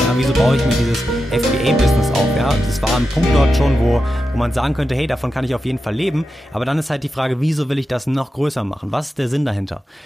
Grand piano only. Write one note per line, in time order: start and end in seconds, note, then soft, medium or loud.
0.00 0.21 B3 medium
0.00 0.24 B4 medium
0.24 0.36 C#4 medium
0.24 0.36 C#5 medium
0.36 0.58 A#3 medium
0.36 1.06 A#4 medium
0.59 0.70 D#3 soft
0.59 0.70 G3 soft
0.59 0.70 A#3 soft
0.59 0.71 D4 medium
1.08 1.14 A#3 medium
1.08 1.13 A#4 medium
1.32 1.38 A#3 medium
1.32 1.37 A#4 medium
1.44 1.66 C4 medium
1.44 1.65 C5 medium
1.66 2.12 D#3 medium
1.66 1.79 G3 medium
1.66 2.13 A#3 medium
1.66 1.79 C4 soft
1.66 2.13 D4 medium
1.66 1.78 C5 medium
1.79 2.14 G3 medium
1.79 2.83 G4 medium
2.15 2.70 D#3 medium
2.15 2.70 G3 medium
2.15 2.70 A#3 medium
2.15 2.70 D4 medium
3.17 7.51 C3 medium
3.22 7.55 G3 medium
3.22 7.59 A#3 medium
3.22 3.57 G4 medium
3.29 7.63 D#4 medium
3.59 7.57 G4 soft
3.66 7.60 C5 soft
3.75 7.65 D#5 soft
3.84 7.69 G5 soft
3.94 7.74 C6 soft
4.04 7.79 D#6 soft
4.16 7.85 G6 soft